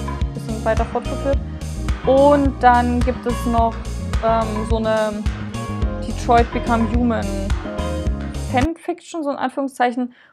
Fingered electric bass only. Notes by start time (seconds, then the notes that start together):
Already playing: C#2
0.21 C#3
0.49 C#2
1.05 A#1
1.33 D#2
1.61 D#2
1.76 A#1
2.04 D#2
2.17 D#2
2.45 A#1
2.73 D#2
3.29 A#1
3.58 A#1
3.85 A#1
4.00 F2
4.28 A#1
4.42 A#1
4.70 A#2
5.12 muted fingered electric bass stroke
5.26 G#2
5.54 A#2
5.69 G#2
5.82 F1
6.10 F1
6.25 C2
6.53 F1
6.66 F1
6.94 F2
7.22 F1
7.78 D#2
8.07 C#2
8.34 C#2
8.49 G#2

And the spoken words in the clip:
bisschen weiter fortgeführt. Und dann gibt es noch ähm, so eine Detroit Become Human Fanfiction, so in Anführungszeichen,